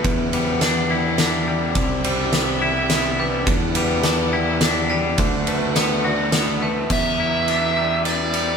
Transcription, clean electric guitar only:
X:1
M:3/4
L:1/8
Q:1/4=105
K:Em
V:1 name="Clean electric guitar"
E,, G, D E D G, | C, G, B, E B, G, | E,, G, D E D G, | D, A, B, F B, A, |
E,, E D G, E, G, |]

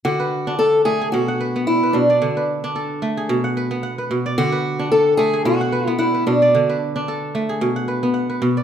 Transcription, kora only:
X:1
M:4/4
L:1/16
Q:"Swing 16ths" 1/4=111
K:Dlyd
V:1 name="Kora"
z B3 A3 G2 f B3 B2 d- | d B3 A3 G2 f B2 f B2 d- | d B3 A3 G2 f B2 f B2 d- | d B3 A3 G2 f B2 f B2 d |]
V:2 name="Kora" clef=bass
D,2 z D2 z A,2 B,,2 z B,2 z B,,2 | D,2 z D2 z A,2 B,,2 z B,2 z B,,2 | D,2 z D2 z A,2 B,,2 z B,2 z B,,2 | D,2 z D2 z A,2 B,,2 z B,2 z B,,2 |]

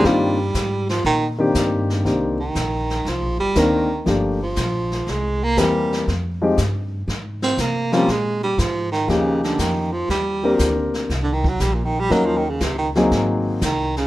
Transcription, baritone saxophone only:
X:1
M:4/4
L:1/16
Q:"Swing" 1/4=119
K:Cm
V:1 name="Baritone saxophone" clef=bass
G,6 F,2 E,2 z6 | z2 E,6 F,2 G,2 E,4 | z2 F,6 A,2 B,2 G,4 | z8 z2 C2 B,2 G,2 |
A,2 G,2 F,2 E,2 _D,2 =D,2 E,2 F,2 | G,6 z3 D, E, ^F, G, B,, E, G, | _G, F, E, _D, C, E, z6 E,2 D,2 |]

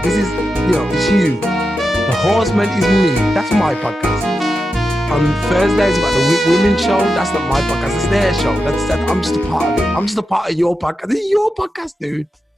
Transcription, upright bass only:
X:1
M:4/4
L:1/8
Q:1/4=172
K:Ebm
V:1 name="Upright bass" clef=bass
A,,,3 C,,3 E,,2- | E,,3 G,,3 A,,2 | A,,, z A,,, z A,,, z2 A,,, | z3 B,,,3 A,,,2- |
A,,,3 E,,3 E,,2- | E,,3 B,,,3 A,,,2- | A,,,3 E,,3 E,,2 | E,, z6 z |]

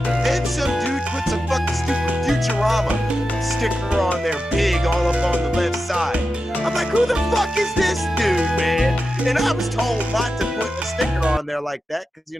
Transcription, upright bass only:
X:1
M:4/4
L:1/8
Q:1/4=148
K:Am
V:1 name="Upright bass" clef=bass
B,,,3 F,,3 E,,2- | E,,3 B,,,3 A,,,2- | A,,,3 E,,3 B,,,2- | B,,,3 F,,3 D,,2- |
D,,3 D,,3 E,,2- | E,,3 B,,,3 A,,,2- | A,,,3 E,,3 C,,2 |]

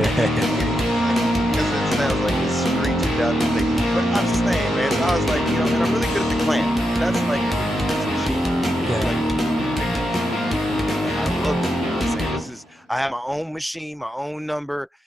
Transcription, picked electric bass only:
X:1
M:4/4
L:1/8
Q:1/4=160
K:Ablyd
V:1 name="Picked electric bass" clef=bass
E,,,2 =A,,,2 B,,, F,, B,,, G,,, | A,,, A,,, E,,, A,,, F,,, F,,, F,,, F,,, | E,,,2 E,,,2 B,,, F,, B,,, B,,, | A,,, A,,, E,,, A,,, E,,, E,,, E,,, E,,, |
E,,, E,,, E,,, C,, B,,, B,,, F,, G,,, | A,,, A,,, A,,, F,,, F,,, F,, F,,, F,,, | E,,, E,,, E,,, C,, B,,, B,,, F,, A,, | A,,, A,,, A,,, E,,, F,,, F,, F,,, D,, |
E,,, E,,, z6 |]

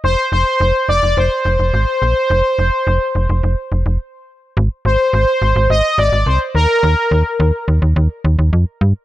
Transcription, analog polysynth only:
X:1
M:4/4
L:1/8
Q:1/4=106
K:Fdor
V:1 name="Analog polysynth"
c c2 d c4- | c6 z2 | z c3 e d c B- | B3 z4 z |]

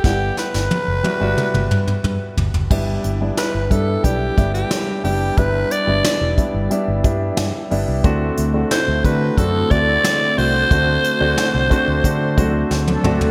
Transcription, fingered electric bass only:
X:1
M:4/4
L:1/16
Q:1/4=90
K:Em
V:1 name="Fingered electric bass" clef=bass
G,,,2 z G,,, z F,,, z G,,, z G,,, G,,2 G,, z G,,, F,,, | G,,,2 G,,,2 z G,,, G,,2 B,,,2 G,,,2 z2 F,,,2 | G,,,2 z G,,, z E,,, z G,,, z G,,, G,,2 G,, z G,,, C,, | D,,2 D,,2 z D,, D,2 F,,2 D,,2 z2 C,,2 |
D,,2 z D,, z C,, z D,, D,2 D,,2 D,,2 D,, z |]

